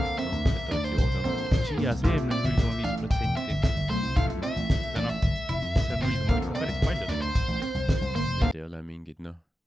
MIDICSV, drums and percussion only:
0, 0, Header, 1, 2, 480
1, 0, Start_track
1, 0, Tempo, 530973
1, 1846, Time_signature, 4, 2, 24, 8
1, 7695, End_track
2, 0, Start_track
2, 0, Title_t, "Drums"
2, 51, Note_on_c, 9, 42, 48
2, 141, Note_off_c, 9, 42, 0
2, 168, Note_on_c, 9, 42, 73
2, 258, Note_off_c, 9, 42, 0
2, 296, Note_on_c, 9, 42, 58
2, 386, Note_off_c, 9, 42, 0
2, 411, Note_on_c, 9, 36, 116
2, 414, Note_on_c, 9, 38, 113
2, 501, Note_off_c, 9, 36, 0
2, 504, Note_off_c, 9, 38, 0
2, 533, Note_on_c, 9, 42, 45
2, 623, Note_off_c, 9, 42, 0
2, 648, Note_on_c, 9, 42, 80
2, 739, Note_off_c, 9, 42, 0
2, 770, Note_on_c, 9, 42, 50
2, 861, Note_off_c, 9, 42, 0
2, 889, Note_on_c, 9, 36, 111
2, 890, Note_on_c, 9, 42, 98
2, 979, Note_off_c, 9, 36, 0
2, 980, Note_off_c, 9, 42, 0
2, 1011, Note_on_c, 9, 42, 50
2, 1101, Note_off_c, 9, 42, 0
2, 1132, Note_on_c, 9, 42, 72
2, 1223, Note_off_c, 9, 42, 0
2, 1249, Note_on_c, 9, 42, 47
2, 1340, Note_off_c, 9, 42, 0
2, 1370, Note_on_c, 9, 36, 123
2, 1374, Note_on_c, 9, 38, 115
2, 1460, Note_off_c, 9, 36, 0
2, 1464, Note_off_c, 9, 38, 0
2, 1493, Note_on_c, 9, 42, 43
2, 1584, Note_off_c, 9, 42, 0
2, 1615, Note_on_c, 9, 46, 70
2, 1706, Note_off_c, 9, 46, 0
2, 1731, Note_on_c, 9, 42, 58
2, 1822, Note_off_c, 9, 42, 0
2, 1849, Note_on_c, 9, 36, 120
2, 1851, Note_on_c, 9, 42, 75
2, 1940, Note_off_c, 9, 36, 0
2, 1942, Note_off_c, 9, 42, 0
2, 1969, Note_on_c, 9, 42, 50
2, 2060, Note_off_c, 9, 42, 0
2, 2088, Note_on_c, 9, 42, 76
2, 2179, Note_off_c, 9, 42, 0
2, 2213, Note_on_c, 9, 42, 56
2, 2304, Note_off_c, 9, 42, 0
2, 2329, Note_on_c, 9, 36, 118
2, 2329, Note_on_c, 9, 38, 104
2, 2419, Note_off_c, 9, 38, 0
2, 2420, Note_off_c, 9, 36, 0
2, 2455, Note_on_c, 9, 42, 48
2, 2545, Note_off_c, 9, 42, 0
2, 2570, Note_on_c, 9, 42, 78
2, 2660, Note_off_c, 9, 42, 0
2, 2690, Note_on_c, 9, 42, 46
2, 2780, Note_off_c, 9, 42, 0
2, 2808, Note_on_c, 9, 36, 109
2, 2808, Note_on_c, 9, 42, 102
2, 2898, Note_off_c, 9, 36, 0
2, 2899, Note_off_c, 9, 42, 0
2, 2927, Note_on_c, 9, 42, 48
2, 3017, Note_off_c, 9, 42, 0
2, 3047, Note_on_c, 9, 42, 71
2, 3138, Note_off_c, 9, 42, 0
2, 3164, Note_on_c, 9, 42, 44
2, 3254, Note_off_c, 9, 42, 0
2, 3286, Note_on_c, 9, 36, 113
2, 3286, Note_on_c, 9, 38, 117
2, 3376, Note_off_c, 9, 36, 0
2, 3376, Note_off_c, 9, 38, 0
2, 3404, Note_on_c, 9, 42, 47
2, 3495, Note_off_c, 9, 42, 0
2, 3529, Note_on_c, 9, 46, 70
2, 3619, Note_off_c, 9, 46, 0
2, 3648, Note_on_c, 9, 42, 62
2, 3738, Note_off_c, 9, 42, 0
2, 3766, Note_on_c, 9, 36, 118
2, 3767, Note_on_c, 9, 42, 75
2, 3857, Note_off_c, 9, 36, 0
2, 3857, Note_off_c, 9, 42, 0
2, 3887, Note_on_c, 9, 42, 49
2, 3977, Note_off_c, 9, 42, 0
2, 4005, Note_on_c, 9, 42, 72
2, 4096, Note_off_c, 9, 42, 0
2, 4133, Note_on_c, 9, 42, 56
2, 4223, Note_off_c, 9, 42, 0
2, 4247, Note_on_c, 9, 38, 113
2, 4248, Note_on_c, 9, 36, 112
2, 4338, Note_off_c, 9, 36, 0
2, 4338, Note_off_c, 9, 38, 0
2, 4367, Note_on_c, 9, 42, 49
2, 4457, Note_off_c, 9, 42, 0
2, 4483, Note_on_c, 9, 42, 74
2, 4574, Note_off_c, 9, 42, 0
2, 4602, Note_on_c, 9, 42, 46
2, 4692, Note_off_c, 9, 42, 0
2, 4722, Note_on_c, 9, 42, 96
2, 4724, Note_on_c, 9, 36, 110
2, 4812, Note_off_c, 9, 42, 0
2, 4814, Note_off_c, 9, 36, 0
2, 4843, Note_on_c, 9, 42, 50
2, 4933, Note_off_c, 9, 42, 0
2, 4963, Note_on_c, 9, 42, 72
2, 5053, Note_off_c, 9, 42, 0
2, 5080, Note_on_c, 9, 42, 42
2, 5171, Note_off_c, 9, 42, 0
2, 5205, Note_on_c, 9, 36, 109
2, 5207, Note_on_c, 9, 38, 116
2, 5296, Note_off_c, 9, 36, 0
2, 5297, Note_off_c, 9, 38, 0
2, 5326, Note_on_c, 9, 42, 46
2, 5417, Note_off_c, 9, 42, 0
2, 5448, Note_on_c, 9, 46, 68
2, 5538, Note_off_c, 9, 46, 0
2, 5565, Note_on_c, 9, 42, 57
2, 5656, Note_off_c, 9, 42, 0
2, 5686, Note_on_c, 9, 36, 110
2, 5687, Note_on_c, 9, 42, 68
2, 5776, Note_off_c, 9, 36, 0
2, 5777, Note_off_c, 9, 42, 0
2, 5806, Note_on_c, 9, 42, 52
2, 5897, Note_off_c, 9, 42, 0
2, 5925, Note_on_c, 9, 42, 72
2, 6015, Note_off_c, 9, 42, 0
2, 6049, Note_on_c, 9, 42, 53
2, 6139, Note_off_c, 9, 42, 0
2, 6168, Note_on_c, 9, 36, 105
2, 6169, Note_on_c, 9, 38, 108
2, 6259, Note_off_c, 9, 36, 0
2, 6259, Note_off_c, 9, 38, 0
2, 6289, Note_on_c, 9, 42, 49
2, 6380, Note_off_c, 9, 42, 0
2, 6407, Note_on_c, 9, 42, 82
2, 6498, Note_off_c, 9, 42, 0
2, 6529, Note_on_c, 9, 42, 47
2, 6620, Note_off_c, 9, 42, 0
2, 6648, Note_on_c, 9, 36, 102
2, 6649, Note_on_c, 9, 42, 102
2, 6738, Note_off_c, 9, 36, 0
2, 6739, Note_off_c, 9, 42, 0
2, 6770, Note_on_c, 9, 42, 47
2, 6861, Note_off_c, 9, 42, 0
2, 6891, Note_on_c, 9, 42, 73
2, 6981, Note_off_c, 9, 42, 0
2, 7007, Note_on_c, 9, 42, 43
2, 7097, Note_off_c, 9, 42, 0
2, 7129, Note_on_c, 9, 36, 103
2, 7133, Note_on_c, 9, 38, 113
2, 7219, Note_off_c, 9, 36, 0
2, 7224, Note_off_c, 9, 38, 0
2, 7252, Note_on_c, 9, 42, 44
2, 7342, Note_off_c, 9, 42, 0
2, 7374, Note_on_c, 9, 46, 68
2, 7464, Note_off_c, 9, 46, 0
2, 7489, Note_on_c, 9, 42, 60
2, 7580, Note_off_c, 9, 42, 0
2, 7607, Note_on_c, 9, 42, 65
2, 7608, Note_on_c, 9, 36, 109
2, 7695, Note_off_c, 9, 36, 0
2, 7695, Note_off_c, 9, 42, 0
2, 7695, End_track
0, 0, End_of_file